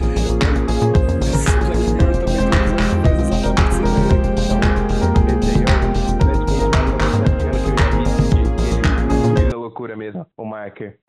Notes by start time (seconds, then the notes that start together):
Already playing: F3 A#3 C#4 F4 G#4
0.03 A#1, closed hi-hat
0.16 A#1, open hi-hat
0.29 A#1 A#3 C#4 F4 G#4, closed hi-hat
0.42 A#1, kick, clap, closed hi-hat
0.55 A#1, closed hi-hat
0.67 A#1 A#3 C#4 F4 G#4, open hi-hat
0.82 A#2, closed hi-hat
0.94 A#1 C5, kick, closed hi-hat
1.08 F2, closed hi-hat
1.21 A#1, open hi-hat
1.33 A#1 A#4, closed hi-hat, high tom
1.46 A#1 G#4, kick, clap, closed hi-hat
1.61 A#1 A#3 C#4 F4 G#4, closed hi-hat
1.74 A#1 A#3 C#4 F4 G#4, open hi-hat
1.87 A#1, closed hi-hat
1.99 F1 F3 G#3 C4 F4 G4 C5 G5, kick, closed hi-hat
2.13 F1, closed hi-hat
2.27 F1, open hi-hat
2.38 F1 G#3 C4 F4 G4 C5, closed hi-hat
2.53 F1, kick, clap, closed hi-hat
2.66 F1, closed hi-hat
2.79 F1 G#3 C4 F4 G4, clap, open hi-hat
2.91 F2, closed hi-hat
3.04 F1 D#5, kick, closed hi-hat, high tom
3.19 C2, closed hi-hat
3.31 F1, open hi-hat
3.43 F1 A#4, closed hi-hat
3.57 F1 G#4, kick, clap, closed hi-hat
3.71 F1 G#3 C4 F4 G4, closed hi-hat
3.83 F1 G#3 C4 F4 G4 A#4, open hi-hat
3.97 F1, open hi-hat, high tom
4.09 F1 G#3 A#3 C4 F4 G4 C5, kick, closed hi-hat
4.24 F1, closed hi-hat
4.37 F1, open hi-hat
4.50 F1 G#3 C4 F4 G4, closed hi-hat
4.62 F1 G#4, kick, clap, closed hi-hat
4.76 F1, closed hi-hat
4.89 F1 G#3 C4 F4 G4, open hi-hat
5.01 F2 A#4, closed hi-hat
5.14 F1 G#4, kick, closed hi-hat
5.29 C2, closed hi-hat
5.42 D#1, open hi-hat
5.55 F1, closed hi-hat, high tom
5.67 F1 G4, kick, clap, closed hi-hat
5.82 F1 G#3 C4 F4 G4, closed hi-hat
5.94 F1 G#3 C4 F4 G4, open hi-hat
6.08 F1, closed hi-hat
6.20 G#1 D#3 A#3 C4 D#4 G#4 A#4, kick, closed hi-hat
6.34 G#1, closed hi-hat
6.47 G#1, open hi-hat
6.59 G#1 C4 D#4 G#4 A#4, closed hi-hat
6.74 G#1, kick, clap, closed hi-hat
6.87 G#1, closed hi-hat
7.00 G#1 C4 D#4 G#4 A#4, clap, open hi-hat
7.13 G#2, closed hi-hat
7.25 G#1 C5, kick, closed hi-hat, high tom
7.40 D#2, closed hi-hat
7.53 G#1, open hi-hat
7.64 G#1 G#4, closed hi-hat
7.78 G#1 A#4, kick, clap, closed hi-hat
7.91 G#1 C4 D#4 G#4 A#4, closed hi-hat
8.05 G#1 C4 D#4 G#4 A#4, open hi-hat
8.18 G#1, open hi-hat, high tom
8.31 A#1 F3 A#3 C#4 F4 G#4, kick, closed hi-hat
8.45 A#1, closed hi-hat
8.58 A#1, open hi-hat
8.71 A#1 A#3 C#4 F4 G#4, closed hi-hat
8.84 A#1, kick, clap, closed hi-hat
8.98 A#1, closed hi-hat
9.09 A#1 A#3 C#4 F4 G#4, open hi-hat
9.24 A#2, closed hi-hat
9.36 A#1 C5, kick, closed hi-hat